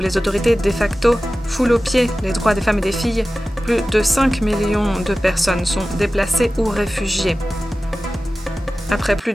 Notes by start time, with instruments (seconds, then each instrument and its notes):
0.06 synth arpeggio sound E3, kick, closed hi-hat, ride
0.17 sub bass E1, synth arpeggio sound E4, cross-stick, closed hi-hat
0.27 sub bass E1, open hi-hat, ride
0.38 sub bass E1, synth arpeggio sound E3, synth stab E3 B3 E4, closed hi-hat
0.48 synth arpeggio sound F3, kick, closed hi-hat, ride
0.59 sub bass E1, synth stab E3 B3 E4, closed hi-hat
0.70 sub bass E1, synth arpeggio sound E3, kick, open hi-hat, ride
0.80 sub bass E1, synth arpeggio sound E4, closed hi-hat
0.91 kick, closed hi-hat, ride
1.02 sub bass E1, synth arpeggio sound E3, closed hi-hat
1.12 sub bass E1, synth arpeggio sound F3, cross-stick, open hi-hat, ride
1.23 sub bass E1, synth stab E3 B3 E4, closed hi-hat
1.33 synth arpeggio sound E3, kick, closed hi-hat, ride
1.44 sub bass E1, synth arpeggio sound E4, closed hi-hat
1.55 sub bass E1, open hi-hat, ride
1.66 sub bass E1, synth arpeggio sound E3, cross-stick, closed hi-hat
1.76 synth arpeggio sound F3, kick, closed hi-hat, ride
1.87 sub bass E1, cross-stick, closed hi-hat
1.97 sub bass E1, synth arpeggio sound E3, open hi-hat, ride
2.08 sub bass E1, synth stab E3 B3 E4, synth arpeggio sound E4, closed hi-hat
2.19 kick, closed hi-hat, ride
2.29 sub bass E1, synth arpeggio sound E3, synth stab E3 B3 E4, closed hi-hat
2.40 sub bass E1, synth arpeggio sound F3, open hi-hat, ride
2.51 sub bass E1, closed hi-hat
2.61 synth arpeggio sound E3, kick, closed hi-hat, ride
2.72 sub bass E1, synth arpeggio sound E4, closed hi-hat
2.82 sub bass E1, cross-stick, open hi-hat, ride
2.93 sub bass E1, synth arpeggio sound E3, synth stab E3 B3 E4, closed hi-hat
3.04 synth arpeggio sound F3, kick, closed hi-hat, ride
3.15 sub bass E1, closed hi-hat
3.25 sub bass E1, synth arpeggio sound E3, open hi-hat, ride
3.36 sub bass E1, synth arpeggio sound E4, cross-stick, closed hi-hat
3.46 kick, closed hi-hat, ride
3.57 sub bass E1, synth arpeggio sound E3, cross-stick, closed hi-hat
3.68 sub bass E1, synth arpeggio sound F3, open hi-hat, ride
3.78 sub bass E1, synth stab E3 B3 E4, closed hi-hat
3.89 synth arpeggio sound E3, kick, closed hi-hat, ride
4.00 sub bass E1, synth stab E3 B3 E4, synth arpeggio sound E4, closed hi-hat
4.10 sub bass E1, kick, open hi-hat, ride
4.21 sub bass E1, synth arpeggio sound E3, closed hi-hat
4.31 synth arpeggio sound F3, kick, closed hi-hat, ride
4.42 sub bass E1, closed hi-hat
4.53 sub bass E1, synth stab E3 B3 E4, synth arpeggio sound E3, cross-stick, open hi-hat, ride
4.63 sub bass E1, synth stab E3 B3 E4, synth arpeggio sound E4, closed hi-hat
4.74 kick, closed hi-hat, ride
4.85 sub bass E1, synth arpeggio sound E3, synth stab E3 B3 E4, closed hi-hat
4.95 sub bass E1, synth arpeggio sound F3, open hi-hat, ride
5.06 sub bass E1, cross-stick, closed hi-hat
5.16 kick, closed hi-hat, ride
5.27 sub bass E1, synth arpeggio sound E3, cross-stick, closed hi-hat
5.38 sub bass E1, synth arpeggio sound F3, open hi-hat, ride
5.49 sub bass E1, synth stab E3 B3 E4, closed hi-hat
5.59 synth arpeggio sound E3, kick, closed hi-hat, ride
5.70 sub bass E1, synth stab E3 B3 E4, synth arpeggio sound E4, closed hi-hat
5.80 sub bass E1, open hi-hat, ride
5.91 sub bass E1, synth arpeggio sound E3, closed hi-hat
6.01 synth arpeggio sound F3, kick, closed hi-hat, ride
6.12 sub bass E1, closed hi-hat
6.23 sub bass E1, synth arpeggio sound E3, cross-stick, open hi-hat, ride
6.34 sub bass E1, synth stab E3 B3 E4, synth arpeggio sound E4, closed hi-hat
6.44 kick, closed hi-hat, ride
6.55 sub bass E1, synth arpeggio sound E3, closed hi-hat
6.65 sub bass E1, synth arpeggio sound F3, open hi-hat, ride
6.76 sub bass E1, cross-stick, closed hi-hat
6.87 synth arpeggio sound E3, kick, closed hi-hat, ride
6.98 sub bass E1, synth arpeggio sound E4, cross-stick, closed hi-hat
7.08 sub bass E1, open hi-hat, ride
7.19 sub bass E1, synth arpeggio sound E3, synth stab E3 B3 E4, closed hi-hat
7.29 synth arpeggio sound F3, kick, closed hi-hat, ride
7.40 sub bass E1, synth stab E3 B3 E4, closed hi-hat
7.50 sub bass E1, synth arpeggio sound E3, kick, open hi-hat, ride
7.61 sub bass E1, synth arpeggio sound E4, closed hi-hat
7.72 kick, closed hi-hat, ride
7.83 sub bass E1, synth arpeggio sound E3, closed hi-hat
7.93 sub bass E1, synth arpeggio sound F3, cross-stick, open hi-hat, ride
8.04 sub bass E1, synth stab E3 B3 E4, closed hi-hat
8.14 synth arpeggio sound E3, kick, closed hi-hat, ride
8.25 sub bass E1, synth arpeggio sound E4, closed hi-hat
8.35 sub bass E1, open hi-hat, ride
8.46 sub bass E1, synth arpeggio sound E3, cross-stick, closed hi-hat
8.57 synth arpeggio sound F3, kick, closed hi-hat, ride
8.68 sub bass E1, cross-stick, closed hi-hat
8.78 sub bass E1, synth arpeggio sound E3, open hi-hat, ride
8.89 sub bass E1, synth stab E3 B3 E4, synth arpeggio sound E4, closed hi-hat
8.99 kick, closed hi-hat, ride
9.10 sub bass E1, synth arpeggio sound E3, synth stab E3 B3 E4, closed hi-hat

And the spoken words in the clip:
les autorités de facto foulent aux pieds les droits des femmes et des filles, plus de 5 millions de personnes sont déplacées ou réfugiées. Après plus